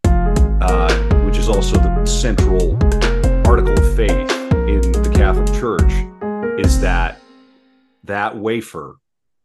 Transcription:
<<
  \new Staff \with { instrumentName = "Grand piano" } { \time 4/4 \key f \phrygian \tempo 4 = 141 <f f'>8 <aes aes'>8 r8 <bes bes'>4 <aes aes'>4 <ges ges'>8 | <f f'>8 <aes aes'>8 r8 <ges ges'>8 r8 <aes aes'>8 <bes bes'>8 <c' c''>8 | <ges ges'>8 <bes bes'>8 r8 <c' c''>4 <bes bes'>4 <aes aes'>8 | <ges ges'>8 <aes aes'>8 r8 <ges ges'>8 r8 <aes aes'>8 <bes bes'>8 c'8 |
r1 | }
  \new Staff \with { instrumentName = "808-style bass" } { \clef bass \time 4/4 \key f \phrygian f,,8. aes,,4.~ aes,,16 f,,4. | f,,4. f,,8. c16 f,,4 f,,8 | ges,,8. ges,,4 r8. bes,,4. | ges,,4 r8 ges,,8 r4. f,,8~ |
f,,8 r2. r8 | }
  \new DrumStaff \with { instrumentName = "Drums" } \drummode { \time 4/4 <hh bd>8. <hh bd>16 r8 hh8 <hc sn>8 bd8 r16 hh16 hh16 hh16 | <hh bd>8. hh16 r8 <hh bd sn>8 hh8 bd16 <hh ss>16 <hc sn>8 hh8 | <hh bd>8. <hh bd>16 r8 hh8 <hc sn>8 bd8 r16 hh16 hh16 hh16 | <hh bd>8. hh16 r8 <hh bd>8 r4 r8 <cymc bd>8 |
r4 r4 r4 r4 | }
>>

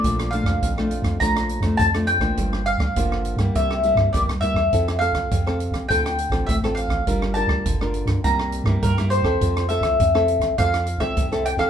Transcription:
<<
  \new Staff \with { instrumentName = "Mandolin" } { \time 4/4 \key f \major \tempo 4 = 102 d''8 f''4. bes''4 a''8 g''8~ | g''8 f''4. e''4 d''8 e''8~ | e''8 f''4. g''4 e''8 f''8~ | f''8 a''4. bes''4 bes'8 c''8~ |
c''8 e''4. f''8. e''8. g''16 f''16 | }
  \new Staff \with { instrumentName = "Nylon-string guitar" } { \time 4/4 \key f \major << { <f a d'>8 <f a d'>8. <f a d'>8. <f a d'>8. <f a d'>8 <f a d'>8 <f bes d'>16~ | <f bes d'>8 r8 <f bes d'>8. <g bes e'>8. <g bes e'>8 <g bes e'>16 r16 <g bes e'>16 r16 | <c' e' a'>8 <c' a'>8. <c' a'>8. <c' f' a'>8 r16 <c' f' a'>8 <c' f' a'>8. | <d' f' bes'>8 <d' f' bes'>8. <d' f' bes'>8. <g bes e'>8. <g bes e'>8 <g bes e'>8 <c' e' a'>16~ |
<c' e' a'>8 <c' e' a'>8 r16 <c' e' a'>8. <c' e' a'>8 r16 <c' e' a'>8 <c' e' a'>8 <c' e' a'>16 | } \\ { bes,4 f,4 bes,4 f,4 | g,4 d4 c4 g,4 | f4 c4 d4 a,4 | g4 d4 c4 g,4 |
f4 c4 f4 c4 | } >> }
  \new Staff \with { instrumentName = "Sub bass" } { \clef bass \time 4/4 \key f \major bes,,8. f,16 bes,,8. f,16 bes,,8. f,16 f,8. a,,16 | g,,8. d,16 g,,8. g,16 c,8. g,16 bes,,16 c,16 d,16 e,16 | f,8. c,16 f,8. c,16 d,8. a,,16 a,,8. a,,16 | g,,8. d,16 g,,8. g,16 c,8. g,16 g,8. e,16 |
f,8. c,16 f,8. c,16 f,8. c,16 c,8. c,16 | }
  \new DrumStaff \with { instrumentName = "Drums" } \drummode { \time 4/4 <hh bd>16 <hh ss>16 hh16 <hh bd ss>16 <hh bd>16 ss16 hh16 <hh bd ss>16 <hh bd>16 <hh ss>16 hh16 <hh bd ss>16 <hh bd>16 <hh ss>16 hh16 <hh bd ss>16 | <hh bd>16 ss16 hh16 <bd ss>16 <hh bd>16 ss16 hh16 <hh bd ss>16 <hh bd>16 ss16 hh16 <bd ss>16 <hh bd>16 <hh ss>16 hh16 <bd ss>16 | <hh bd>16 <hh ss>16 hh16 <hh bd ss>16 <hh bd>16 ss16 hh16 <hh bd ss>16 <hh bd>16 <hh ss>16 hh16 <hh bd ss>16 <hh bd>16 <hh ss>16 hh16 <hh bd ss>16 | <hh bd>16 ss16 hh16 <bd ss>16 <hh bd>16 ss16 hh16 <hh bd ss>16 <hh bd>16 ss16 hh16 <bd ss>16 <hh bd>16 <hh ss>16 hh16 <bd ss>16 |
<hh bd>16 <hh ss>16 hh16 <hh bd ss>16 <hh bd>16 ss16 hh16 <hh bd ss>16 <hh bd>16 <hh ss>16 hh16 <hh bd ss>16 <hh bd>16 <hh ss>16 hh16 <hh bd ss>16 | }
>>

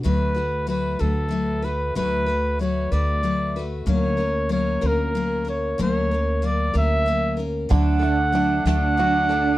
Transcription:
<<
  \new Staff \with { instrumentName = "Flugelhorn" } { \time 6/8 \key b \minor \tempo 4. = 63 b'4 b'8 a'4 b'8 | b'4 cis''8 d''4 r8 | cis''4 cis''8 ais'4 cis''8 | cis''4 d''8 e''4 r8 |
fis''4. fis''4. | }
  \new Staff \with { instrumentName = "Cello" } { \time 6/8 \key b \minor r2. | r2. | r2. | r2. |
d'4 d'2 | }
  \new Staff \with { instrumentName = "Five-string banjo" } { \time 6/8 \key b \minor r2. | r2. | r2. | r2. |
d8 a8 d'8 a8 fis'8 d'8 | }
  \new Staff \with { instrumentName = "Steel-string acoustic guitar" } { \time 6/8 \key b \minor <d fis a fis' b'>8 <a fis' b'>8 <fis a fis' b'>8 <d fis a fis' b'>8 <fis a fis' b'>8 <a fis' b'>8 | <d fis a fis' b'>8 <a fis' b'>8 <fis a fis' b'>8 <d fis a fis' b'>8 <fis a fis' b'>8 <a fis' b'>8 | <d fis ais cis' ais'>8 <ais cis' ais'>8 <fis ais cis' ais'>8 <d fis ais cis' ais'>8 <fis ais cis' ais'>8 <ais cis' ais'>8 | <d fis ais cis' ais'>8 <ais cis' ais'>8 <fis ais ais'>8 <d fis ais cis' ais'>8 <fis ais cis' ais'>8 <ais cis' ais'>8 |
<d fis a d' a'>8 <a d' a'>8 <fis a d' a'>8 <d fis a d' a'>8 <fis a d' a'>8 <a d' a'>8 | }
  \new Staff \with { instrumentName = "Upright bass" } { \clef bass \time 6/8 \key b \minor d,4. d,4. | d,4. d,4. | d,4. d,4. | d,4. d,4. |
d,4. d,4. | }
  \new DrumStaff \with { instrumentName = "Drums" } \drummode { \time 6/8 r4. r4. | r4. r4. | r4. r4. | r4. r4. |
<hh bd>8 hh8 hh8 <hh sn>8 hh8 hh8 | }
>>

